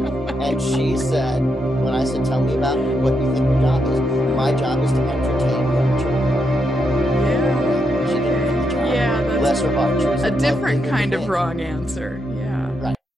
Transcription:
Already playing: synth drone C2 C3, ambient pad D#4 F4 C5 D5
10.19 synth drone C2 C3

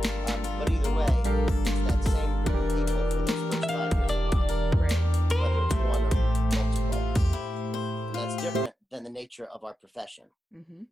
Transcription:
Already playing: 808-style bass G1, synth keys G3 D4 G4 A#4 F5, steel-string acoustic guitar G3 F4, clean electric guitar A#4
0.03 steel-string acoustic guitar A4, snare, closed hi-hat
0.27 snare, closed hi-hat
0.44 steel-string acoustic guitar F4, closed hi-hat
0.67 808-style bass G1, kick, closed hi-hat
0.84 steel-string acoustic guitar A#3, closed hi-hat
1.08 808-style bass A#1, kick, closed hi-hat
1.24 synth keys G3 D4 A4 A#4 F5, steel-string acoustic guitar G4, closed hi-hat
1.48 808-style bass G1, steel-string acoustic guitar A4, kick
1.65 steel-string acoustic guitar F4, snare, closed hi-hat
1.89 808-style bass G1, kick, closed hi-hat
2.06 steel-string acoustic guitar A4, kick, open hi-hat
2.45 808-style bass E1, synth keys E3 D4 F4 A#4 D5, steel-string acoustic guitar E3 A#4, kick, closed hi-hat
2.54 synth keys G4
2.70 closed hi-hat
2.87 steel-string acoustic guitar G4, closed hi-hat
3.11 closed hi-hat
3.27 steel-string acoustic guitar A#4, snare, closed hi-hat
3.52 snare, closed hi-hat
3.63 clean electric guitar E5
3.68 steel-string acoustic guitar G4, clean electric guitar F5, closed hi-hat
3.91 808-style bass E1, kick, closed hi-hat
4.09 steel-string acoustic guitar D4, clean electric guitar D5, closed hi-hat
4.32 808-style bass E1, kick, closed hi-hat
4.49 steel-string acoustic guitar A#4, closed hi-hat
4.72 808-style bass E2, kick
4.89 steel-string acoustic guitar G4, snare, closed hi-hat
5.14 closed hi-hat
5.30 steel-string acoustic guitar A#4, clean electric guitar C5, closed hi-hat
5.70 808-style bass A1, synth keys A2 A3 G4 A#4 E5, steel-string acoustic guitar A3 C5, kick, closed hi-hat
5.79 synth keys C5
5.94 closed hi-hat
6.11 808-style bass A1, steel-string acoustic guitar G4, kick, closed hi-hat
6.35 closed hi-hat
6.51 steel-string acoustic guitar C5, snare, closed hi-hat
6.75 808-style bass G1, closed hi-hat
6.92 808-style bass A1, steel-string acoustic guitar F4, closed hi-hat
7.15 808-style bass E2, steel-string acoustic guitar G4, kick, closed hi-hat
7.33 steel-string acoustic guitar E4
7.74 steel-string acoustic guitar C5
8.14 steel-string acoustic guitar F4
8.38 steel-string acoustic guitar G4
8.54 synth keys A2 A3 G4 C5 E5, steel-string acoustic guitar C5

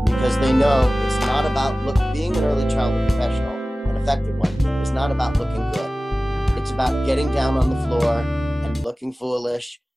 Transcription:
0.02 tine electric piano A3 E4
0.07 fingered electric bass A1, tine electric piano G3, horn section E4 G4 B4, kick, closed hi-hat
0.11 tenor saxophone C4, tine electric piano B4 C5
0.49 tenor saxophone A4
0.82 fingered electric bass G1, tenor saxophone G4, kick, closed hi-hat
1.21 clap, closed hi-hat
1.96 fingered electric bass G1, tenor saxophone F#4, kick, closed hi-hat
2.29 tine electric piano A3 E4, tenor saxophone D#4, horn section G4
2.33 fingered electric bass A1, horn section C4 E4, tenor saxophone E4, tine electric piano G4, closed hi-hat
2.38 tine electric piano B4 C5
3.09 fingered electric bass B1, kick, closed hi-hat
3.85 fingered electric bass G1
4.44 snare
4.55 tine electric piano C3 C4
4.60 fingered electric bass C2, tenor saxophone C4, tine electric piano D4, kick, closed hi-hat
4.64 tine electric piano E4 A4 D5
5.00 tenor saxophone D4
5.35 fingered electric bass A1, tenor saxophone E4, kick, closed hi-hat
5.58 tenor saxophone F#4
5.74 tenor saxophone G4, cross-stick, closed hi-hat
6.11 fingered electric bass G1
6.48 kick, closed hi-hat
6.82 tine electric piano C3 C4, closed hi-hat
6.87 fingered electric bass C2, tine electric piano E4, tenor saxophone E4
6.91 tine electric piano A4 D5
7.27 tenor saxophone G4
7.60 fingered electric bass D2, tenor saxophone F4, kick, closed hi-hat
7.66 tenor saxophone F#4
7.85 tenor saxophone E4
8.00 tenor saxophone D4, cross-stick, closed hi-hat
8.75 closed hi-hat

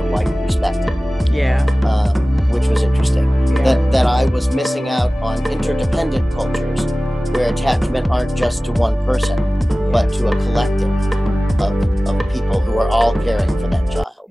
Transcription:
Already playing: sub bass F1, analog synth pad F3 C4 A4 E5, synth texture D4 D5, tine electric piano E4 F4 A4
0.16 kick, shaker
0.26 low bongo, shaker
0.49 kick
0.64 shaker
0.73 shaker
0.87 kick, cross-stick
1.19 sub bass C2, analog synth pad C3, kick, shaker
1.59 shaker
1.68 cross-stick, shaker
1.82 low bongo
2.05 kick, shaker
2.13 analog synth pad E4 D5, low bongo, shaker
2.38 kick
2.53 shaker
2.61 tine electric piano A4, shaker
2.76 cross-stick
3.00 low bongo
3.09 shaker
3.47 shaker
3.56 tine electric piano B4, cross-stick, shaker
3.71 low bongo, shaker
3.75 tine electric piano D5
3.94 kick, shaker
4.03 low bongo, shaker
4.27 kick
4.41 shaker
4.51 shaker
4.65 cross-stick
4.98 sub bass D1, analog synth pad D3, synth texture D4 D5, kick, shaker
5.15 analog synth pad F4
5.36 shaker
5.45 tine electric piano A4, cross-stick, shaker
5.59 low bongo
5.65 tine electric piano C5
5.79 tine electric piano D5, shaker
5.83 kick
5.93 low bongo, shaker
6.16 kick
6.31 shaker
6.40 shaker
6.54 cross-stick
6.78 low bongo
6.88 shaker
7.25 shaker
7.34 tine electric piano B4, cross-stick, shaker
7.49 low bongo
7.72 kick, shaker
7.82 low bongo, shaker
8.05 kick
8.19 shaker
8.29 shaker
8.43 kick, cross-stick
8.75 sub bass G1, analog synth pad G3, tine electric piano D5, kick, shaker
8.84 analog synth pad D4
9.14 shaker
9.23 analog synth pad G4, cross-stick, shaker
9.38 low bongo
9.61 kick, shaker
9.70 tine electric piano A4, low bongo, shaker
9.79 analog synth pad A4
9.94 kick
10.09 shaker
10.18 shaker
10.32 cross-stick
10.55 low bongo
10.65 shaker
11.03 shaker
11.12 cross-stick, shaker
11.26 low bongo
11.50 kick, shaker
11.59 tine electric piano B4, low bongo, shaker
11.83 kick
11.97 shaker
12.06 shaker
12.20 kick, cross-stick
12.53 sub bass F1, analog synth pad F3, tine electric piano C5, kick, shaker
12.79 analog synth pad C4
12.91 shaker
13.01 cross-stick, shaker
13.15 analog synth pad E5, low bongo
13.39 kick, shaker
13.49 low bongo, shaker
13.72 kick
13.86 shaker
13.96 tine electric piano A4, shaker

